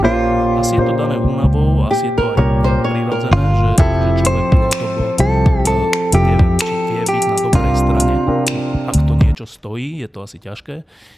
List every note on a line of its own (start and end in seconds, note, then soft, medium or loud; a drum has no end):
0.02 0.65 A#1 loud
0.02 0.56 A#2 medium
0.02 0.56 A#3 medium
0.02 0.56 C#4 medium
0.02 0.94 F4 medium
0.02 0.56 G4 medium
0.02 0.56 C5 loud
0.77 1.96 A#2 medium
0.77 1.96 A#3 medium
0.77 1.96 C#4 medium
0.77 1.96 G4 medium
0.77 1.96 C5 medium
0.77 muted fingered electric bass stroke soft
1.24 muted fingered electric bass stroke soft
1.44 1.83 C#2 medium
1.91 2.16 G4 medium
2.18 2.36 A#4 medium
2.18 muted fingered electric bass stroke soft
2.37 2.76 C2 medium
2.37 3.43 A#2 medium
2.37 3.43 A#3 medium
2.37 3.43 C#4 medium
2.37 3.44 G4 medium
2.37 3.44 A#4 medium
2.37 2.63 C#5 medium
2.64 2.83 C5 medium
2.84 3.10 C#5 medium
3.12 3.75 A#4 medium
3.31 3.70 G1 medium
3.31 3.76 F4 medium
3.78 4.40 F1 medium
3.78 4.84 F3 medium
3.78 4.84 C4 medium
3.78 4.84 E4 medium
3.78 4.27 E4 medium
3.78 4.84 G4 medium
3.78 4.85 A4 loud
3.78 kick loud
3.78 closed hi-hat medium
4.25 5.15 C5 loud
4.25 closed hi-hat medium
4.52 muted fingered electric bass stroke soft
4.52 kick medium
4.71 finger snap loud
4.71 closed hi-hat medium
4.99 muted fingered electric bass stroke soft
5.18 5.80 C2 medium
5.18 5.91 F3 medium
5.18 5.92 C4 medium
5.18 5.92 E4 medium
5.18 5.92 G4 medium
5.18 5.66 A4 medium
5.18 5.92 C5 medium
5.18 closed hi-hat soft
5.46 kick medium
5.65 6.14 A4 medium
5.65 closed hi-hat medium
5.93 finger snap medium
6.12 6.35 F1 medium
6.12 7.18 F3 medium
6.12 7.19 C4 medium
6.12 7.19 E4 medium
6.12 7.19 G4 medium
6.12 6.61 G4 medium
6.12 7.19 A4 medium
6.12 closed hi-hat medium
6.39 6.56 F2 medium
6.39 kick medium
6.59 7.08 A4 medium
6.59 finger snap loud
6.59 closed hi-hat medium
7.06 7.55 G4 medium
7.06 closed hi-hat medium
7.22 closed hi-hat medium
7.38 closed hi-hat medium
7.53 8.15 C2 loud
7.53 8.06 C3 medium
7.53 8.06 C4 medium
7.53 8.06 D4 medium
7.53 8.06 F4 medium
7.53 8.44 F4 medium
7.53 8.07 A#4 medium
7.53 kick loud
7.53 closed hi-hat medium
8.00 closed hi-hat medium
8.27 9.35 C3 medium
8.27 9.35 C4 medium
8.27 9.35 D4 medium
8.27 9.35 F4 medium
8.27 9.35 A#4 medium
8.27 muted fingered electric bass stroke soft
8.47 finger snap medium
8.47 closed hi-hat medium
8.74 muted fingered electric bass stroke soft
8.94 9.33 D2 medium
8.94 closed hi-hat medium
9.21 kick medium